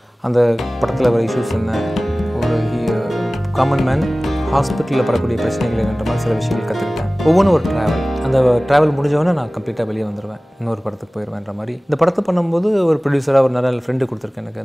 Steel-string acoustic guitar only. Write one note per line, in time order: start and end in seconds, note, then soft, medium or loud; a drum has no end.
0.58 1.27 C3 medium
0.58 1.27 D#3 medium
0.58 1.27 A#3 medium
0.58 1.27 C4 medium
0.58 1.26 G4 medium
1.27 1.50 D#3 soft
1.27 1.50 A#3 medium
1.27 1.50 C4 medium
1.27 1.50 G4 medium
1.51 muted steel-string acoustic guitar stroke medium
1.73 1.95 D#3 medium
1.73 1.96 G#3 medium
1.73 1.96 C4 medium
1.73 1.96 F4 medium
1.96 2.41 D#3 soft
1.96 2.41 G#3 medium
1.96 2.42 C4 soft
1.96 2.42 F4 soft
2.42 3.10 D#3 medium
2.42 3.10 G#3 medium
2.42 3.10 D#4 medium
2.42 3.10 F4 medium
2.42 3.09 A#4 medium
3.10 3.33 G#3 medium
3.10 3.33 D#4 medium
3.10 3.33 F4 medium
3.10 3.32 A#4 medium
3.34 muted steel-string acoustic guitar stroke medium
3.56 3.79 B3 medium
3.56 3.78 F4 medium
3.79 4.24 G3 soft
3.79 4.24 B3 medium
3.79 4.25 F4 medium
4.24 4.92 C3 medium
4.24 4.92 D#3 medium
4.24 4.92 A#3 medium
4.24 4.92 C4 medium
4.24 4.91 G4 medium
4.92 5.15 D#3 medium
4.92 5.15 A#3 medium
4.92 5.15 C4 medium
4.92 5.14 G4 medium
5.16 muted steel-string acoustic guitar stroke medium
5.37 5.59 D#3 medium
5.37 5.60 G#3 medium
5.37 5.60 C4 medium
5.37 5.60 F4 medium
5.60 6.04 D#3 soft
5.60 6.05 G#3 soft
5.60 6.06 C4 soft
5.60 6.06 F4 medium
6.05 6.73 D#3 medium
6.05 6.73 G#3 medium
6.05 6.74 D#4 medium
6.05 6.73 F4 medium
6.05 6.73 A#4 medium
6.74 6.97 G#3 soft
6.74 6.97 D#4 medium
6.74 6.96 F4 medium
6.74 6.96 A#4 medium
6.97 muted steel-string acoustic guitar stroke medium
7.19 7.42 B3 medium
7.19 7.41 F4 medium
7.42 7.87 G3 soft
7.42 7.87 B3 medium
7.42 7.88 F4 soft
7.86 11.90 C3 medium
7.86 11.91 D#3 medium
7.86 11.92 A#3 medium
7.86 11.93 C4 medium
7.86 11.93 G4 medium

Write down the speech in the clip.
அந்த படத்தில் வர இஷ்யூஸ் என்ன? ஒரு ஹீ காமன் மேன் ஹாஸ்பிட்டலில் படக்கூடிய பிரச்சனைகள் என்னன்ற மாதிரி சில விஷயங்கள் கற்றுக்கிட்டேன் ஒவ்வொன்றும் ஒரு ட்ராவல் அந்த ட்ராவல் முடிஞ்சவொடனே நான் கம்ப்ளீட்டாக வெளியே வந்துடுவேன் இன்னொரு படத்துக்கு போயிடுவேன்ற மாதிரி. இந்த படத்தை பண்ணும்போது ஒரு ப்ரொடியூசராக ஒரு நல்ல ஃப்ரெண்டு கொடுத்துருக்கேன் எனக்கு.